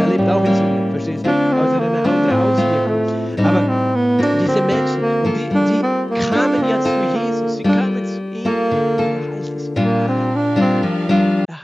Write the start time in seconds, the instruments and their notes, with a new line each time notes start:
Already playing: nylon-string guitar G3 A#3 C#4, tenor saxophone A#3
0.18 nylon-string guitar A2, tenor saxophone G3
0.46 nylon-string guitar G3 A#3 C#4
1.24 nylon-string guitar D3 A3 C4 F4, tenor saxophone D4
1.53 tenor saxophone C4
1.79 tenor saxophone A#3
2.04 nylon-string guitar A3 C4 F4, tenor saxophone D4
2.30 nylon-string guitar A2, tenor saxophone C4
2.58 nylon-string guitar A3 C4 F4
2.87 tenor saxophone A3
3.37 nylon-string guitar A2 G3 C4 D#4
3.43 tenor saxophone D4
3.69 tenor saxophone C4
3.95 tenor saxophone B3
4.19 nylon-string guitar A#3 C4 F#4, tenor saxophone D4
4.45 nylon-string guitar D3, tenor saxophone C4
4.71 nylon-string guitar A#3 C4 F#4
5.01 tenor saxophone A#3
5.25 nylon-string guitar A#3 F4 A4
5.51 nylon-string guitar G3, tenor saxophone D4
5.83 tenor saxophone C4
6.10 tenor saxophone A#3
6.31 nylon-string guitar A#3 F4 A4, tenor saxophone D4
6.57 nylon-string guitar D3
6.62 tenor saxophone C4
6.85 nylon-string guitar A#3 F4 A4
7.16 tenor saxophone A#3
7.64 nylon-string guitar G3 A#3 F4 A4
7.68 tenor saxophone D4
8.45 nylon-string guitar A#3 F4 A4, tenor saxophone A#3
8.71 nylon-string guitar D3
8.98 nylon-string guitar A#3 F4 A4
9.76 nylon-string guitar A#2 G3 D4 F4, violin section D4 G4 A#4 F5
9.83 tenor saxophone A#3
10.08 tenor saxophone C4
10.36 tenor saxophone D4
10.56 nylon-string guitar G3 D4 F4
10.61 tenor saxophone C4
10.83 nylon-string guitar F3
11.09 nylon-string guitar G3 D4 F4